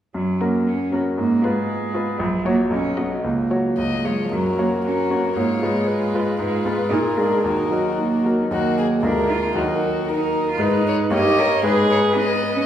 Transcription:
0.14 grand piano F#2, cello F#3
0.40 cello A#3, grand piano C#4 F#4 A#4, viola F#4, violin A#4
0.67 cello C#4
0.91 cello B3, grand piano C#4 F#4 A#4, viola F#4, violin A#4
1.17 grand piano G#2, cello A#3
1.42 cello G#3, grand piano B3 F4 B4, viola F4, violin B4
1.94 grand piano B3 F4 B4, viola F4, violin B4
2.19 grand piano A#1, cello F#3
2.45 grand piano F#3 F#4 C#5, cello A#3, viola F#4, violin C#5
2.70 grand piano B1, cello C#4
2.97 grand piano F#3 F#4 D#5, cello B3, viola F#4, violin D#5
3.24 grand piano C#2, cello A#3
3.50 grand piano F#3 F#4 C#5, viola F#4, violin C#5
3.78 grand piano C#2, violin D#5
3.94 cello G#3
4.05 cello F#3, grand piano G#3 F4 C#5, viola F4, violin C#5
4.21 cello F3
4.32 grand piano F#2, cello F#3, viola F#4, violin A#4
4.58 grand piano A#3 F#4 C#5, cello A#3
4.84 cello C#4, viola F#4, violin A#4
5.10 grand piano A#3 F#4 C#5, cello B3
5.36 grand piano G#2, cello A#3, viola F4, violin C#5
5.62 grand piano G#3 F4 B4, cello G#3
5.88 viola F4, violin B4
6.14 grand piano G#3 F4 B4
6.39 grand piano G#2, cello G#3, viola F4, violin B4
6.65 grand piano G#3 F4 B4, cello B3
6.89 grand piano A#2, cello D#4, viola G#4, violin A#4
7.17 grand piano G#3 F4 A#4, cello D4
7.44 grand piano D#2, cello D#4, viola F#4, violin A#4
7.71 grand piano F#3 D#4 A#4
8.00 cello A#3
8.24 grand piano F#3 D#4 A#4
8.41 cello B3
8.51 grand piano D#2 F#3 D#4 A#4, cello A#3, violin F#4, viola A#4
8.79 violin G#4
9.02 grand piano D2 G#3 F4 A#4, cello D4, violin A#4
9.30 cello F4
9.55 grand piano D#2 F#3 D#4 A#4, cello D#4, violin F#4
10.09 cello D#4, violin A#4
10.50 cello F4
10.58 grand piano G#2 G#3 D#4 B4, cello D#4, viola B4, violin B4
10.88 violin C#5
11.10 grand piano G2 A#3 D#4 C#5, cello G4, viola C#5, violin D#5
11.39 cello A#4
11.63 grand piano G#2 G#3 D#4 B4, cello G#4, viola B4, violin B4
11.91 violin C#5
12.16 cello B3, violin D#5
12.56 cello C#4

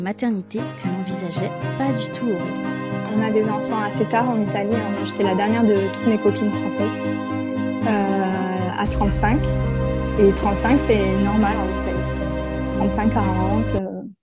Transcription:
0.57 cello section C3, synth pluck C3, ambient pad G3 C4 D#4 C5, viola section D#4 C5
0.83 cello section C3, synth pluck G3, viola section D#4, felt piano G5
1.09 cello section C3, synth pluck G3, viola section C4
1.36 cello section C3, synth pluck D#3, viola section D#4, felt piano F4 F5
1.61 cello section C3, synth pluck C3, viola section D#4
1.87 cello section C3, synth pluck D#3, viola section D#4
2.13 cello section C3, synth pluck D#3, viola section C4
2.39 cello section C3, synth pluck G3, viola section D#4
2.64 cello section C3, synth pluck C3, viola section D#4
2.91 cello section C3, synth pluck G3, viola section D#4
3.17 cello section C3, synth pluck G3, viola section C4
3.43 cello section C3, synth pluck D#3, viola section D#4
3.68 cello section C3, synth pluck C3, viola section D#4
3.94 cello section C3, synth pluck D#3, viola section D#4
4.20 cello section C3, synth pluck D#3, viola section C4
4.46 cello section C3, synth pluck G3, viola section D#4
4.71 cello section G#2, synth pluck G#3, ambient pad G#3 C4 D#4 C5, viola section D#4 C5, felt piano F4 F5
4.98 cello section G#2, synth pluck D#4, viola section D#4
5.23 cello section G#2, viola section C4, synth pluck D#4, felt piano A#4 A#5
5.49 cello section G#2, synth pluck C4, viola section D#4
5.75 cello section G#2, synth pluck G#3, viola section D#4
6.01 cello section G#2, synth pluck C4, viola section D#4
6.27 cello section G#2, viola section C4, synth pluck C4
6.52 cello section G#2, viola section D#4, synth pluck D#4, felt piano C6
6.78 cello section G#2, synth pluck G#3, viola section D#4
7.03 cello section G#2, viola section D#4, synth pluck D#4
7.30 cello section G#2, viola section C4, synth pluck D#4
7.56 cello section G#2, synth pluck C4, viola section D#4
7.81 cello section G#2, synth pluck G#3, viola section D#4
8.07 cello section G#2, synth pluck C4, viola section D#4, felt piano G4 G5
8.33 cello section G#2, viola section C4, synth pluck C4
8.59 cello section G#2, viola section D#4, synth pluck D#4
8.84 double bass section C2, sub bass C2, synth pluck C3, cello section C3, ambient pad G3 C4 D#4 C5, french horn section C4 D#4, viola section D#4 C5, impact
9.11 synth pluck G3
9.38 synth pluck G3
9.63 synth pluck G3, felt piano A#3 A#4
9.89 synth pluck C3
10.14 synth pluck D#3
10.40 synth pluck D#3
10.67 synth pluck G3
10.93 synth pluck C3
11.19 synth pluck G3
11.45 synth pluck G3
11.70 synth pluck G3
11.96 synth pluck C3
12.21 synth pluck D#3, felt piano D5
12.48 synth pluck D#3
12.71 synth pluck G3, felt piano C4 C5
12.98 double bass section G#1, sub bass G#1, cello section G#2, ambient pad G#3 C4 D#4 C5, synth pluck G#3, french horn section C4 D#4, viola section D#4 C5
13.26 synth pluck D#4
13.51 synth pluck D#4, felt piano D5

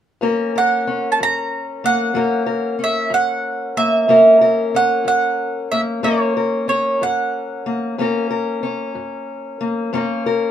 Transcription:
0.21 steel-string acoustic guitar F#2 A#3 C#4 A#4
0.56 steel-string acoustic guitar A#4, mandolin F#5
0.87 steel-string acoustic guitar C#4
1.12 mandolin A5
1.20 steel-string acoustic guitar F#2, mandolin A#5
1.84 steel-string acoustic guitar A#3, mandolin F#5
2.14 steel-string acoustic guitar F#2 A#3 C#4 A#4
2.46 steel-string acoustic guitar A#4
2.79 steel-string acoustic guitar C#4
2.84 mandolin E5
3.10 steel-string acoustic guitar F#2, mandolin F#5
3.77 steel-string acoustic guitar A#3, mandolin E5
4.08 steel-string acoustic guitar F#2 A#3 C#4 A#4
4.41 steel-string acoustic guitar A#4
4.75 steel-string acoustic guitar C#4, mandolin F#5
5.05 steel-string acoustic guitar F#2, mandolin F#5
5.72 steel-string acoustic guitar A#3, mandolin E5
6.03 steel-string acoustic guitar F#2 A#3 C#4 A#4, mandolin C#5
6.37 steel-string acoustic guitar A#4
6.68 steel-string acoustic guitar C#4, mandolin C#5
7.01 steel-string acoustic guitar F#2, mandolin F#5
7.66 steel-string acoustic guitar A#3
7.98 steel-string acoustic guitar F#2 A#3 C#4 A#4
8.31 steel-string acoustic guitar A#4
8.63 steel-string acoustic guitar C#4
8.95 steel-string acoustic guitar F#2
9.61 steel-string acoustic guitar A#3
9.93 steel-string acoustic guitar F#2 A#3 C#4 A#4
10.26 steel-string acoustic guitar A#4

